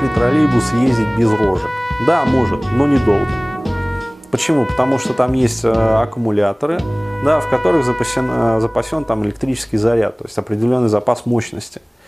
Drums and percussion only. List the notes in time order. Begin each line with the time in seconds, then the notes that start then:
0.05 high conga, maracas
0.16 kick, closed hi-hat
0.51 closed hi-hat
0.75 closed hi-hat
0.86 snare, closed hi-hat
1.22 closed hi-hat
1.43 kick
1.55 kick, closed hi-hat
1.91 kick, closed hi-hat
2.26 snare, closed hi-hat
2.62 closed hi-hat
2.96 kick, closed hi-hat
3.29 kick, closed hi-hat
3.65 snare, closed hi-hat
4.01 closed hi-hat
4.35 closed hi-hat
4.69 kick, closed hi-hat
4.92 closed hi-hat
5.05 snare, closed hi-hat
5.28 kick
5.41 closed hi-hat
5.74 kick, ride
6.79 kick, ride